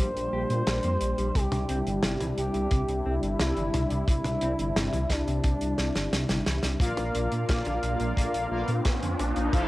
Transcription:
Already playing: analog synth pad G3 A#3 D4, analog synth lead C5
0.00 detuned saw bass A#1
0.16 detuned saw bass A#1, closed hi-hat
0.33 detuned saw bass A#1, clean electric guitar G4
0.50 detuned saw bass A#2, closed hi-hat
0.67 detuned saw bass A#1, clean electric guitar G3, snare, closed hi-hat
0.83 detuned saw bass F2, clean electric guitar A#3, closed hi-hat
1.01 detuned saw bass A#1, closed hi-hat
1.18 detuned saw bass A#1, clean electric guitar G3, closed hi-hat
1.35 detuned saw bass C2, analog synth pad C3 D4 E4, clean electric guitar C3, analog synth lead G4, kick, closed hi-hat
1.52 detuned saw bass C2, closed hi-hat, mid tom
1.69 detuned saw bass C2, clean electric guitar C4, closed hi-hat
1.87 detuned saw bass G1, closed hi-hat
2.03 detuned saw bass G1, clean electric guitar C3, snare, closed hi-hat
2.20 detuned saw bass C2, clean electric guitar E3, closed hi-hat, mid tom
2.37 detuned saw bass C2, analog synth lead G4, closed hi-hat
2.54 detuned saw bass C2, clean electric guitar C3, closed hi-hat
2.71 detuned saw bass C2, clean electric guitar C3, kick, closed hi-hat
2.88 detuned saw bass C2, closed hi-hat
3.06 detuned saw bass C2, clean electric guitar C4
3.23 detuned saw bass G1, closed hi-hat
3.39 detuned saw bass C2, clean electric guitar C3, analog synth lead E4, snare, closed hi-hat
3.57 detuned saw bass G1, clean electric guitar E3, closed hi-hat
3.74 detuned saw bass C2, closed hi-hat, mid tom
3.90 detuned saw bass C2, clean electric guitar C3, closed hi-hat
4.08 detuned saw bass C2, clean electric guitar C3, analog synth lead E4, kick, closed hi-hat
4.24 detuned saw bass C2, closed hi-hat, mid tom
4.41 detuned saw bass C2, clean electric guitar C4, closed hi-hat
4.59 detuned saw bass G1, closed hi-hat
4.76 detuned saw bass G1, clean electric guitar C3, snare, closed hi-hat
4.93 detuned saw bass C2, clean electric guitar E3, closed hi-hat, mid tom
5.10 detuned saw bass C2, analog synth lead D4, kick, snare, closed hi-hat
5.27 detuned saw bass C2, clean electric guitar C3, closed hi-hat
5.44 detuned saw bass C2, clean electric guitar C3, kick, closed hi-hat
5.61 detuned saw bass C2, closed hi-hat
5.78 detuned saw bass C2, clean electric guitar C3, snare, closed hi-hat
5.95 detuned saw bass G1, snare, closed hi-hat
6.12 detuned saw bass C2, clean electric guitar C3, snare, closed hi-hat
6.29 detuned saw bass G1, clean electric guitar C3, snare, closed hi-hat
6.46 detuned saw bass C2, clean electric guitar E3, snare, closed hi-hat
6.63 detuned saw bass C2, clean electric guitar C3, snare, closed hi-hat
6.80 detuned saw bass A#1, clean electric guitar A#2, analog synth pad A#3 D4 F4, analog polysynth A#3 F4 A#4 D5 F5, kick, closed hi-hat, riser
6.97 detuned saw bass A#1, closed hi-hat, mid tom
7.15 detuned saw bass A#1, clean electric guitar A#3, closed hi-hat
7.32 detuned saw bass A#2, closed hi-hat
7.49 clean electric guitar A#2, detuned saw bass A#2, kick, snare, closed hi-hat
7.65 detuned saw bass A#1, clean electric guitar D3, closed hi-hat, mid tom
7.83 detuned saw bass A#1, closed hi-hat
8.00 detuned saw bass A#1, clean electric guitar A#2, closed hi-hat
8.17 detuned saw bass A#1, clean electric guitar A#2, kick, closed hi-hat
8.34 detuned saw bass A#1, closed hi-hat
8.51 detuned saw bass A#1, analog polysynth A#3 F4 A#4 D5 F5, clean electric guitar A#3
8.68 detuned saw bass A#2, closed hi-hat
8.85 detuned saw bass A#1, clean electric guitar A#2, kick, snare, closed hi-hat
9.02 detuned saw bass F2, clean electric guitar D3, closed hi-hat
9.19 detuned saw bass A#1, closed hi-hat, mid tom
9.36 detuned saw bass A#1, clean electric guitar A#2, closed hi-hat
9.53 detuned saw bass F1, analog polysynth F3 F4 A4 C5 F5, clean electric guitar F3, analog synth pad A3 C4, kick, closed hi-hat

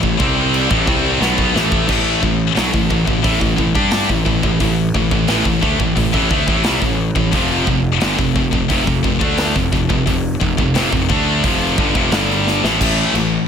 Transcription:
0.00 picked electric bass A1, distorted electric guitar A2 E3, kick
0.05 distorted electric guitar E3
0.17 picked electric bass C2, distorted electric guitar C3 G3 C4, kick
0.54 crash
0.69 picked electric bass A1, distorted electric guitar A2 E3, kick
0.87 picked electric bass C2, distorted electric guitar C3 G3 C4, kick
1.20 picked electric bass B1, distorted electric guitar B2 F#3 B3, snare
1.38 kick
1.54 picked electric bass A1, distorted electric guitar A2 E3 A3, snare
1.72 kick
1.87 picked electric bass A1, distorted electric guitar A2 E3 A3, kick, crash
2.21 picked electric bass A1, distorted electric guitar A2 E3, kick
2.55 picked electric bass B1, distorted electric guitar B2 F#3, snare, open hi-hat
2.73 picked electric bass A1, distorted electric guitar A2 E3, kick
2.90 picked electric bass A1, distorted electric guitar A2 E3, kick
3.05 picked electric bass A1, distorted electric guitar A2 E3, kick
3.22 picked electric bass A1, distorted electric guitar A2 E3, kick, open hi-hat
3.39 picked electric bass A1, distorted electric guitar A2 E3, kick
3.56 picked electric bass A1, distorted electric guitar A2 E3, kick
3.75 picked electric bass G2, distorted electric guitar G3 D4 G4, kick
3.91 snare, open hi-hat
4.08 picked electric bass A1, distorted electric guitar A2 E3, kick
4.25 picked electric bass A1, distorted electric guitar A2 E3, kick
4.43 picked electric bass A1, distorted electric guitar A2 E3, kick
4.60 picked electric bass A1, distorted electric guitar A2 E3, kick, open hi-hat
4.95 picked electric bass A1, distorted electric guitar A2 E3, kick
5.11 picked electric bass A1, distorted electric guitar A2 E3, kick
5.28 picked electric bass A1, distorted electric guitar A2 E3, snare, open hi-hat
5.45 picked electric bass A1, distorted electric guitar A2 E3, kick
5.61 picked electric bass D2, distorted electric guitar D3 A3, kick
5.79 picked electric bass A1, distorted electric guitar A2 E3, kick
5.96 picked electric bass A1, distorted electric guitar A2 E3, kick, open hi-hat
6.12 picked electric bass A1, distorted electric guitar A2 E3, kick
6.30 picked electric bass D2, distorted electric guitar D3 A3, kick
6.47 picked electric bass A1, distorted electric guitar A2 E3, kick
6.64 picked electric bass C2, distorted electric guitar C3 G3, snare, open hi-hat
6.81 picked electric bass A1, distorted electric guitar A2 E3, kick, snare
7.15 picked electric bass A1, distorted electric guitar A2 E3, kick
7.32 picked electric bass F1, distorted electric guitar F2 C3 F3, kick, open hi-hat
7.65 picked electric bass F1, distorted electric guitar F2 C3, kick
8.00 picked electric bass G1, distorted electric guitar G2 D3, snare, open hi-hat
8.18 picked electric bass F1, distorted electric guitar F2 C3, kick
8.35 picked electric bass F1, distorted electric guitar F2 C3, kick
8.51 picked electric bass F1, distorted electric guitar F2 C3, kick
8.69 picked electric bass F1, distorted electric guitar F2 C3, kick, open hi-hat
8.84 picked electric bass F1, distorted electric guitar F2 C3, kick
8.88 distorted electric guitar F2 C3
9.03 picked electric bass F1, distorted electric guitar F2 C3, kick
9.19 picked electric bass D2, distorted electric guitar D3 A3 D4, kick
9.38 snare, open hi-hat
9.54 picked electric bass F1, distorted electric guitar F2 C3, kick, snare
9.72 picked electric bass F1, distorted electric guitar F2 C3, kick, snare
9.89 picked electric bass F1, distorted electric guitar F2 C3, kick
10.06 picked electric bass F1, distorted electric guitar F2 C3, kick, open hi-hat
10.40 picked electric bass F1, distorted electric guitar F2 C3, kick
10.57 picked electric bass F1, distorted electric guitar F2 C3, kick
10.74 picked electric bass F1, distorted electric guitar F2 C3, snare, open hi-hat
10.92 picked electric bass F1, distorted electric guitar F2 C3, kick
11.09 picked electric bass D2, distorted electric guitar D3 A3 D4, kick
11.44 picked electric bass F1, distorted electric guitar F2 C3 F3, kick, open hi-hat
11.77 picked electric bass G1, distorted electric guitar G2 D3, kick
11.95 picked electric bass F1, distorted electric guitar F2 C3, kick
12.11 picked electric bass G1, distorted electric guitar G2 D3 G3, snare, open hi-hat
12.30 snare
12.47 snare
12.63 picked electric bass A1, distorted electric guitar A2 E3, snare
12.80 picked electric bass A1, distorted electric guitar A2 E3 A3, kick, crash
13.14 picked electric bass A1, distorted electric guitar A2 E3, crash

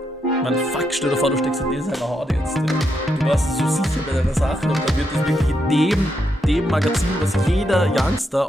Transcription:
0.23 analog polysynth C4 F4 G#4 A#4
0.49 analog polysynth C4 F4 G#4 C5
1.00 analog polysynth C4 F4 G#4 C5
2.30 fm bass D#2, analog polysynth C4 D#4 G4 C5, kick
2.56 fm bass D#3
2.68 analog polysynth C4 D#4 G4 C5, clap
2.81 fm bass D#2, kick, snare, clap
3.07 fm bass D#3
3.20 fm bass D#3, analog polysynth C4 D#4 G4 A#4
3.33 fm bass D#2, kick
3.59 fm bass D#3
3.84 fm bass D#3, kick, snare, clap
4.11 fm bass E2
4.37 fm bass D#2, analog polysynth C4 D#4 G4 C5, kick
4.62 fm bass D#3, analog polysynth C4 D#4 G4 C5
4.76 clap
4.88 fm bass D#2, kick, snare, clap
5.14 fm bass D#3, analog polysynth C4 D#4 G4 A#4
5.27 fm bass D#3
5.40 fm bass D#2, kick
5.66 fm bass D#3
5.91 fm bass D#3, kick, snare, clap
6.18 fm bass G#1
6.43 fm bass G1, analog polysynth A#3 D4 G4 A#4, kick
6.69 fm bass G2
6.82 analog polysynth A#3 D4 G4 A#4, clap
6.95 fm bass G1, kick, snare, clap
7.21 fm bass G2
7.34 fm bass G2, analog polysynth A#3 D4 G4 C5
7.47 fm bass G1, kick
7.73 fm bass G2
7.98 fm bass G2, kick, snare, clap

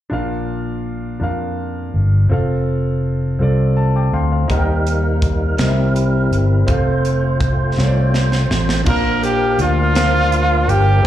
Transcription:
0.10 fingered electric bass A#1, grand piano A#2 D4 F4 A#4 F5
1.20 fingered electric bass F2, grand piano D4 F4 A#4 F5
1.94 fingered electric bass G1
2.29 fingered electric bass F1, grand piano C4 F4 A4 F5
3.39 fingered electric bass C2, grand piano C4 F4 A4 D5
3.77 grand piano A5
3.96 grand piano G5 A5 D6
4.13 fingered electric bass D2, grand piano F5 G5 C6
4.32 grand piano C5 F5
4.48 fingered electric bass D#2, grand piano D#3 D#4 G4 A#4 F#5, tonewheel organ G3 A#3 D#4 A#4, kick, closed hi-hat
4.58 grand piano G5
4.87 closed hi-hat
5.22 kick, closed hi-hat
5.57 fingered electric bass C2, grand piano C3 C4 G4 A#4, tonewheel organ G3 C4 D#4 A#4, snare, closed hi-hat
5.61 tonewheel organ E4, grand piano D#5
5.68 grand piano E5
5.96 closed hi-hat
6.31 fingered electric bass G1, closed hi-hat
6.66 fingered electric bass F1, tonewheel organ A3 C4 F4 C5, grand piano C4 F4 A4, kick, closed hi-hat
6.70 grand piano F5
7.05 closed hi-hat
7.40 kick, closed hi-hat
7.77 fingered electric bass C2, grand piano C4 F4 A4 C#5, snare
7.87 grand piano D5
8.14 snare
8.32 snare
8.50 fingered electric bass A1, snare
8.69 snare
8.84 fingered electric bass A#1, grand piano A#2 D4 F4 A#4 F5, tonewheel organ F3 A#3 D4 A#4, saxophone section D4 F4 A#4, kick, crash
8.89 trumpet A#4
9.23 saxophone section G4, trumpet G4, closed hi-hat
9.59 fingered electric bass D2, saxophone section A#3 D4 F4, trumpet F4, closed hi-hat
9.94 grand piano D4 F4 A#4 C5, snare, closed hi-hat
10.04 grand piano D5
10.32 closed hi-hat
10.68 fingered electric bass G1, trumpet G4, saxophone section G4, closed hi-hat
11.02 tonewheel organ F3 A3 C4 A4, grand piano C4

